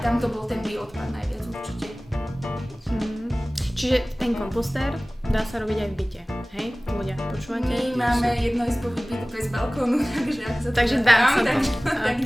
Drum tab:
HH |xxxxxxoxxxxxxxxx|xxxxxxoxxxxxxxxx|xxxxxxoxxxxxxxxx|xxxxxxoxxxxxxxxx|
SD |-o--o-------o---|-o--o-------o---|-o--o-------o---|-o--o----o--o---|
BD |o-------o-----o-|---o--o-o-o-----|o-------o-----o-|---o--o-o-o-----|

HH |xxxxxxoxxxxxxxxx|
SD |-o--o-------o---|
BD |o-------o-----o-|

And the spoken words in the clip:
tam to bol ten bioodpad najviac určite. Mm. Čiže ten komposter dá sa robiť aj v byte. Hej, ľudia, počúvate? My máme jednoizbový byt bez balkónu, takže ak sa to takže dá sa tak, okay.